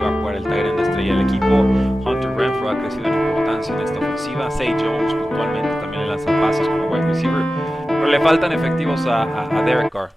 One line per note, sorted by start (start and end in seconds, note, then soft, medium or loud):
0.00 0.18 G4 medium
0.45 0.85 D3 medium
0.45 0.64 F4 medium
0.77 0.96 F4 medium
0.93 1.33 C2 medium
1.10 1.28 C4 medium
1.42 1.68 C2 loud
1.42 1.78 A4 medium
2.06 2.47 C3 medium
2.06 2.25 G4 medium
2.39 2.57 G4 medium
2.55 2.96 B2 medium
2.72 2.90 D4 medium
3.04 3.58 D3 medium
3.04 3.23 E4 medium
3.36 3.55 E4 medium
3.69 3.96 D3 medium
3.69 3.87 B3 medium
4.01 4.38 D4 medium
4.34 4.48 D3 medium
4.66 5.20 D3 medium
4.66 4.85 E4 medium
4.99 5.17 E4 medium
5.31 5.58 D3 medium
5.31 5.49 B3 medium
5.63 6.00 D4 medium
5.95 6.09 D3 medium
6.27 6.81 D3 loud
6.27 6.46 E4 medium
6.60 6.78 E4 medium
6.92 7.19 E3 medium
6.92 7.10 B3 medium
7.25 7.61 C4 medium
7.56 7.70 D3 medium
7.89 8.42 D3 loud
7.89 8.07 E4 medium
8.21 8.39 E4 medium
8.53 8.80 E3 medium
8.53 8.72 B3 medium
8.86 9.23 C4 medium
9.18 9.31 D3 medium
9.50 9.89 D3 loud
9.50 9.69 E4 medium
9.84 9.89 E4 medium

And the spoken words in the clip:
va a jugar el Tyrant de estrella del equipo. Hunter Renfro ha crecido en importancia en esta ofensiva. Say Jones puntualmente también le lanzan pases como wide receiver. Pero le faltan efectivos a, Derek Carr.